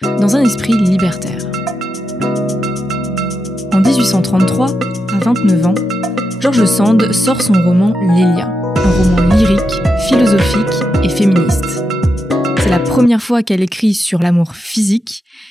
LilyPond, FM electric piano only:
\new Staff \with { instrumentName = "FM electric piano" } { \time 4/4 \key cis \dorian \tempo 4 = 110 << { r1 | r1 | r1 | r2 r8 ais''16 gis''16 fis''16 dis''8 b'16~ |
b'16 r2. r8. | r1 | } \\ { <cis gis e' fis' b' dis''>1 | <cis gis e' fis' b' dis''>2. <c g e' b' d''>4 | <b, fis dis' ais' cis''>1 | <b, fis dis' ais' cis''>1 |
<cis cis' dis' e' fis' b'>4. r4 <cis cis' dis' e' fis' ais'>4 r8 | <cis cis' dis' e' fis' b'>4. r4 <cis cis' dis' e' fis' cis''>8 <c c' d' dis' e' b'>4 | } >> }